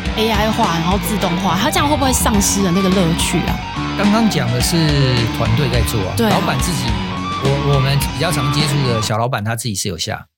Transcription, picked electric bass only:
\new Staff \with { instrumentName = "Picked electric bass" } { \clef bass \time 4/4 \tempo 4 = 105 g,,8 d,4 ais,,8 g,,4 b,,4 | fis,,8 fis,,8 cis,8 b,,8 fis,,8 d,8 fis,,8 fis,,8 | g,,8 d,4 ais,,8 d,8 fis,,8 g,,8 fis,,8 | fis,,8 fis,,8 cis,8 b,,8 fis,,8 d,8 fis,,8 fis,,8 | }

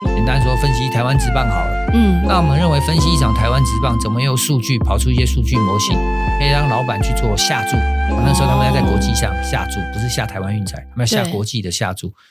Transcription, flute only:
\new Staff \with { instrumentName = "Flute" } { \time 4/4 \key c \major \tempo 4 = 82 a''4. f''4 g''8 aes''8 bes''8 | c'''2 r4. c'''8 | a''4. f''8 g''4 aes''4 | g''2. r4 | }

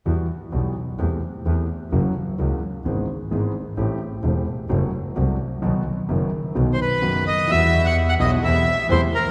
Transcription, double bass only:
\new Staff \with { instrumentName = "Double bass" } { \clef bass \time 4/4 \key e \minor \tempo 4 = 129 e,8 r8 b,,8 r8 e,8 r8 e,8 r8 | fis,,8 r8 cis,8 r8 gis,,8 r8 gis,,8 r8 | a,,8 r8 e,,8 r8 fis,,8 r8 c,8 r8 | b,,8 r8 fis,,8 r8 b,,8 r4. |
e,4. b,,8 e,8 r8 e,8 r8 | }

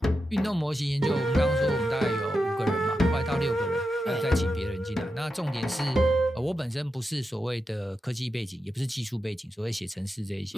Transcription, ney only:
\new Staff \with { instrumentName = "Ney" } { \time 9/8 \tempo 4. = 61 r4. bes'8 c''8 bes'8 a'8 g'8 a'8 | bes'2.~ bes'8 r4 | c''8 r1 | }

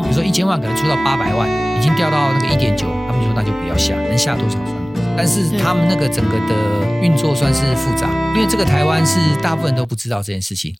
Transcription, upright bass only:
\new Staff \with { instrumentName = "Upright bass" } { \clef bass \time 4/4 \key d \mixolydian \tempo 4 = 97 d,2 a,,4 a,,4 | g,,2 d,4 a,,4 | bes,,2 f,4 bes,,4 | c,2 g,4 a,,4 | }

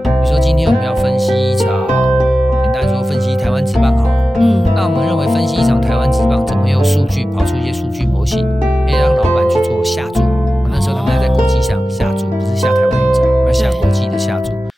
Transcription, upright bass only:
\new Staff \with { instrumentName = "Upright bass" } { \clef bass \time 12/8 \key c \mixolydian \tempo 4. = 65 c,4 g,8 g,4. c,4. g,4 g,8 | c,4 g,8 g,4. c,4. g,4 g,8 | f,4 c,8 c,4. f,4. c,4 g,8 | c,4 g,8 g,4. c,4. g,4 a,,8 | }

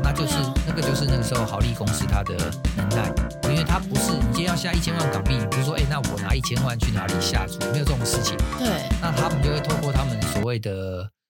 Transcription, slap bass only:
\new Staff \with { instrumentName = "Slap bass" } { \clef bass \time 4/4 \key d \minor \tempo 4 = 115 d,16 r16 d,16 r8 a,,8 r16 a,,16 r16 a,,16 r8. d,16 c,16 | r8 d,16 r8 a,,8 r16 a,,16 r16 d,16 d,16 d,16 r16 c,16 r16 | c,16 r16 c,16 r8 g,8 r16 c16 r16 c16 r8. bes,,16 g,16 | r8 bes,,16 r8 f,8 r16 bes,16 r4 r16 g,,16 g,16 |
d,16 r16 d,16 r8 a,,8 r16 a,,16 r16 a,,16 r8. d,16 c,16 | }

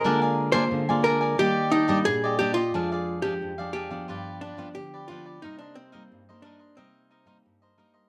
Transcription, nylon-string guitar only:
\new Staff \with { instrumentName = "Nylon-string guitar" } { \clef bass \time 4/4 \key c \minor \tempo 4 = 89 << { <aes bes f'>8. <aes bes f'>8 <aes bes f'>8. <g bes>8. <g bes d'>8. <g bes d'>16 r16 | <f aes d'>8. <f aes d'>8 <f aes d'>8 <f b d'>4 <f b d'>8. <f b d'>8 | <g bes ees'>8. <g bes ees'>8 <g bes ees'>8. <g bes ees'>8. <g bes ees'>8. <g bes ees'>8 | } \\ { d4 d4 ees4 bes,4 | f,4 f,4 g,4 d4 | c4 g,4 c4 g,4 | } >> }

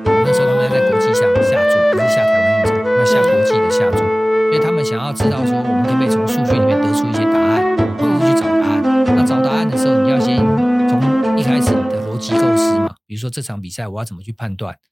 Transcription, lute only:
\new Staff \with { instrumentName = "Lute" } { \time 6/8 \key a \dorian \tempo 4. = 93 r2. | r2. | r2. | r2. |
a8 b8 b8 c'8 a8 b8 | c'8 d'4 e'8 e'8 fis'8 | e'8 d'8 e'8 e'4 c'8 | b32 b32 b16 c'8 a8 c'8 c'8 b8 |
a8 b8 b8 c'8 a8 b8 | c'32 c'32 c'16 r4 e'4. | }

